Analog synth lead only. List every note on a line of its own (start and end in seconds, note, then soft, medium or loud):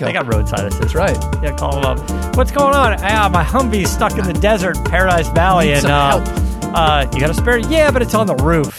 1.72 1.94 A4 medium
2.08 2.31 F4 loud
3.09 3.32 D4 loud
3.85 4.08 F4 medium
4.10 4.41 D4 medium
5.75 5.97 A4 loud
6.12 6.34 F4 loud
7.13 7.35 D4 medium
7.38 7.47 D4 medium
7.52 7.59 D4 medium